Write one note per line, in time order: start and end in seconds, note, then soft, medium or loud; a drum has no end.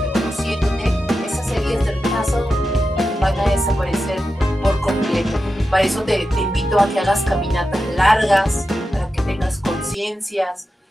0.00 0.31 C#2 loud
0.00 1.54 G3 medium
0.00 1.54 A#3 medium
0.00 1.54 D#4 medium
0.00 0.09 D#5 medium
0.00 1.54 D#5 medium
0.00 1.53 D#6 loud
0.09 0.35 C#5 medium
0.14 0.29 G3 loud
0.14 0.28 A#3 medium
0.14 0.29 A#3 medium
0.14 0.28 D#4 medium
0.14 0.30 D#4 medium
0.14 0.28 G4 loud
0.14 0.30 G4 loud
0.14 snare loud
0.14 clap loud
0.14 closed hi-hat loud
0.14 tambourine loud
0.38 0.79 D#2 medium
0.38 0.52 A#3 medium
0.38 0.52 D#4 medium
0.38 0.52 G4 loud
0.38 0.60 D#5 medium
0.38 closed hi-hat medium
0.38 tambourine medium
0.62 0.89 A#3 medium
0.62 0.89 D#4 medium
0.62 0.89 G4 loud
0.62 0.85 F5 medium
0.62 kick loud
0.62 closed hi-hat medium
0.62 tambourine soft
0.86 1.16 F2 medium
0.86 1.08 D#5 medium
0.86 kick medium
0.86 closed hi-hat medium
0.86 tambourine medium
1.09 1.23 G3 medium
1.09 1.24 A#3 medium
1.09 1.36 A#3 medium
1.09 1.36 D#4 medium
1.09 1.24 D#4 loud
1.09 1.36 G4 loud
1.09 1.24 G4 loud
1.09 1.31 G5 medium
1.09 snare loud
1.09 clap loud
1.09 closed hi-hat medium
1.09 tambourine medium
1.22 snare soft
1.32 1.43 D#2 loud
1.32 1.55 A#5 medium
1.32 closed hi-hat medium
1.45 1.55 C2 medium
1.45 snare soft
1.56 1.77 C#2 loud
1.56 3.44 F3 medium
1.56 3.44 G#3 medium
1.56 1.83 C#4 loud
1.56 3.44 C#4 medium
1.56 1.83 F4 loud
1.56 1.83 G#4 loud
1.56 2.50 C#5 medium
1.56 2.49 C#6 medium
1.56 kick loud
1.56 closed hi-hat medium
1.56 tambourine medium
1.80 2.21 C2 medium
1.80 kick medium
1.80 closed hi-hat medium
1.80 tambourine soft
2.03 2.18 G#3 medium
2.03 2.18 C#4 medium
2.03 2.17 C#4 medium
2.03 2.17 F4 medium
2.03 2.19 F4 loud
2.03 2.18 G#4 medium
2.03 2.19 G#4 loud
2.03 2.50 C#5 medium
2.03 snare loud
2.03 clap loud
2.03 closed hi-hat loud
2.03 tambourine loud
2.28 2.68 C#2 loud
2.28 2.41 C#4 medium
2.28 2.41 F4 medium
2.28 2.41 G#4 medium
2.28 kick loud
2.28 closed hi-hat medium
2.28 tambourine medium
2.50 2.77 C#4 medium
2.50 2.78 F4 medium
2.50 2.77 G#4 medium
2.50 3.44 C5 medium
2.50 2.96 D#5 loud
2.50 3.44 C6 medium
2.50 kick medium
2.50 closed hi-hat medium
2.63 snare soft
2.75 3.05 D#2 medium
2.75 kick loud
2.75 closed hi-hat medium
2.75 tambourine medium
2.97 3.13 G#3 medium
2.97 3.25 C#4 medium
2.97 3.13 C#4 loud
2.97 3.25 F4 medium
2.97 3.13 F4 loud
2.97 3.25 G#4 medium
2.97 3.14 G#4 loud
2.97 3.34 F5 loud
2.97 snare loud
2.97 clap loud
2.97 closed hi-hat medium
2.97 tambourine loud
3.11 snare soft
3.22 3.32 C#2 medium
3.22 kick medium
3.22 closed hi-hat medium
3.34 3.45 D2 medium
3.34 3.39 C#5 medium
3.34 snare soft
3.45 3.67 D#2 loud
3.45 4.40 G3 medium
3.45 3.72 A#3 loud
3.45 4.40 A#3 medium
3.45 3.72 D#4 medium
3.45 5.34 D#4 medium
3.45 3.72 G4 loud
3.45 3.70 A#4 medium
3.45 4.40 A#4 medium
3.45 4.40 A#5 medium
3.45 kick loud
3.45 closed hi-hat medium
3.45 tambourine medium
3.70 4.10 C#2 loud
3.70 4.14 G4 medium
3.70 kick medium
3.70 closed hi-hat medium
3.70 tambourine soft
3.93 4.08 G3 loud
3.93 4.07 A#3 medium
3.93 4.08 A#3 medium
3.93 4.08 D#4 medium
3.93 4.07 D#4 medium
3.93 4.07 G4 medium
3.93 4.08 G4 loud
3.93 snare loud
3.93 clap loud
3.93 closed hi-hat medium
3.93 tambourine medium
4.17 4.38 D#2 medium
4.17 4.30 A#3 medium
4.17 4.30 D#4 medium
4.17 4.27 G4 medium
4.17 4.30 G4 medium
4.17 4.27 A#4 medium
4.17 4.28 D#5 loud
4.17 closed hi-hat medium
4.17 tambourine medium
4.40 4.61 G#1 loud
4.40 5.36 G#3 medium
4.40 4.67 C4 medium
4.40 5.36 C4 medium
4.40 4.48 D#4 loud
4.40 4.68 D#4 medium
4.40 4.48 G#4 loud
4.40 4.68 G#4 loud
4.40 5.34 C5 medium
4.40 4.48 C5 loud
4.40 5.34 C6 medium
4.40 kick medium
4.40 closed hi-hat medium
4.40 tambourine soft
4.65 4.95 G1 medium
4.65 4.72 D#4 loud
4.65 4.72 G#4 loud
4.65 4.73 C5 loud
4.65 kick loud
4.65 closed hi-hat medium
4.65 tambourine medium
4.88 5.02 G#3 medium
4.88 5.15 C4 loud
4.88 5.03 C4 medium
4.88 5.15 D#4 medium
4.88 5.34 D#4 medium
4.88 5.03 D#4 medium
4.88 5.15 G#4 loud
4.88 5.34 G#4 medium
4.88 5.04 G#4 loud
4.88 5.34 C5 loud
4.88 clap loud
4.88 tambourine medium
5.01 snare medium
5.12 5.23 G#1 medium
5.12 snare loud
5.12 tambourine soft
5.25 5.35 G1 medium
5.25 snare loud
5.34 5.56 G#1 loud
5.34 5.62 G3 loud
5.34 5.62 C4 medium
5.34 5.62 D#4 medium
5.34 5.62 G#4 loud
5.34 kick loud
5.34 crash medium
5.34 tambourine medium
5.60 6.00 G1 medium
5.60 5.79 G#4 medium
5.60 5.79 G#5 medium
5.60 kick medium
5.60 closed hi-hat medium
5.60 tambourine soft
5.83 5.97 G3 medium
5.83 6.10 G3 medium
5.83 6.10 C4 medium
5.83 5.98 C4 medium
5.83 6.10 D#4 medium
5.83 5.98 D#4 medium
5.83 5.98 G4 medium
5.83 6.10 G#4 loud
5.83 6.04 A#4 medium
5.83 6.04 A#5 medium
5.83 snare loud
5.83 clap medium
5.83 closed hi-hat medium
5.83 tambourine medium
6.07 6.48 A#1 medium
6.07 6.32 G#4 medium
6.07 6.28 G#4 medium
6.07 6.28 G#5 medium
6.07 closed hi-hat medium
6.07 tambourine medium
6.31 6.45 G3 medium
6.31 6.45 C4 medium
6.31 6.45 D#4 medium
6.31 6.50 G4 medium
6.31 6.80 A#4 medium
6.31 6.45 A#4 medium
6.31 6.50 G5 loud
6.31 kick medium
6.31 closed hi-hat medium
6.31 tambourine soft
6.55 6.86 C2 medium
6.55 6.68 G3 medium
6.55 6.69 C4 medium
6.55 6.69 D#4 medium
6.55 7.00 G#4 medium
6.55 6.69 G#4 medium
6.55 7.00 G#5 loud
6.55 kick medium
6.55 closed hi-hat medium
6.55 tambourine medium
6.78 6.93 G3 medium
6.78 7.06 G3 medium
6.78 6.93 C4 medium
6.78 7.06 C4 medium
6.78 6.93 D#4 medium
6.78 7.06 D#4 medium
6.78 6.93 G4 medium
6.78 7.06 G#4 medium
6.78 7.04 G#4 medium
6.78 snare loud
6.78 clap medium
6.78 closed hi-hat medium
6.78 tambourine medium
6.92 snare soft
7.03 7.14 A#1 medium
7.03 7.28 G4 medium
7.03 closed hi-hat medium
7.03 tambourine soft
7.15 7.25 C2 medium
7.15 snare soft
7.26 7.47 C#2 loud
7.26 7.53 F3 medium
7.26 7.54 A#3 medium
7.26 7.54 C#4 medium
7.26 7.41 F4 medium
7.26 7.54 G#4 loud
7.26 kick loud
7.26 closed hi-hat medium
7.26 tambourine medium
7.41 7.77 D#4 medium
7.50 7.91 C2 medium
7.50 7.69 A#4 medium
7.50 7.70 A#5 medium
7.50 kick medium
7.50 closed hi-hat medium
7.50 tambourine soft
7.73 8.01 F3 medium
7.73 7.88 G#3 medium
7.73 8.01 A#3 medium
7.73 8.01 C#4 medium
7.73 7.89 C#4 medium
7.73 7.98 C#4 medium
7.73 7.89 F4 medium
7.73 8.01 G#4 medium
7.73 7.89 A#4 medium
7.73 7.94 C5 medium
7.73 7.94 C6 medium
7.73 snare loud
7.73 clap medium
7.73 closed hi-hat medium
7.73 tambourine medium
7.98 8.39 C#2 medium
7.98 8.17 A#4 medium
7.98 8.17 A#5 medium
7.98 kick medium
7.98 closed hi-hat medium
7.98 tambourine medium
8.21 8.36 F3 medium
8.21 8.36 A#3 medium
8.21 8.36 C#4 medium
8.21 8.41 G#4 medium
8.21 8.36 G#4 medium
8.21 8.40 G#5 medium
8.21 closed hi-hat medium
8.21 tambourine soft
8.34 snare soft
8.45 8.76 D#2 medium
8.45 8.59 F3 medium
8.45 8.59 A#3 medium
8.45 8.59 C#4 medium
8.45 8.91 F4 medium
8.45 8.59 G#4 loud
8.45 8.91 F5 medium
8.45 kick medium
8.45 closed hi-hat medium
8.45 tambourine medium
8.69 8.97 F3 loud
8.69 8.84 G#3 medium
8.69 8.97 A#3 medium
8.69 8.85 C#4 medium
8.69 8.97 C#4 medium
8.69 8.85 F4 medium
8.69 8.97 G#4 loud
8.69 8.85 A#4 medium
8.69 snare loud
8.69 clap medium
8.69 closed hi-hat medium
8.69 tambourine medium
8.93 9.04 C#2 medium
8.93 kick medium
8.93 closed hi-hat medium
8.93 tambourine soft
9.07 9.17 G1 medium
9.17 9.38 G#1 loud
9.17 9.45 D#3 loud
9.17 9.45 G#3 medium
9.17 9.45 C4 loud
9.17 9.45 G4 loud
9.17 kick loud
9.17 closed hi-hat medium
9.17 tambourine medium
9.41 9.83 G1 medium
9.41 kick medium
9.41 closed hi-hat medium
9.41 tambourine soft
9.64 9.92 D#3 medium
9.64 9.92 G#3 medium
9.64 9.80 G#3 medium
9.64 9.92 C4 medium
9.64 9.81 D#4 medium
9.64 9.92 G4 medium
9.64 9.81 G4 medium
9.64 9.94 G#4 medium
9.64 9.81 C5 medium
9.64 snare loud
9.64 clap medium
9.64 closed hi-hat medium
9.64 tambourine medium
9.89 9.94 A#1 medium
9.89 closed hi-hat medium
9.89 tambourine medium